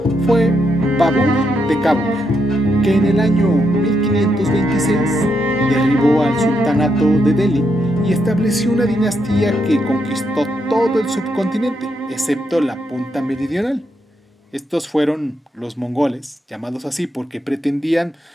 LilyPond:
<<
  \new Staff \with { instrumentName = "Cello" } { \clef bass \time 3/4 \key aes \major \tempo 4 = 76 f4 c'4 bes4 | aes4 f4 aes4 | ees4 c'4 bes4 | aes4 f4 aes4 |
c'2.~ | c'2. | }
  \new Staff \with { instrumentName = "Felt piano" } { \clef bass \time 3/4 \key aes \major des,8 aes8 <des aes'>8 aes,8 <des' aes'>8 aes8 | des,8 aes,8 <des' aes'>8 aes8 <des' aes'>8 aes,8 | c,8 aes8 <bes aes'>8 c8 <bes aes'>8 aes8 | c,8 c8 <bes aes'>8 aes8 <bes aes'>8 c8 |
<aes, aes bes g' bes'>2.~ | <aes, aes bes g' bes'>2. | }
>>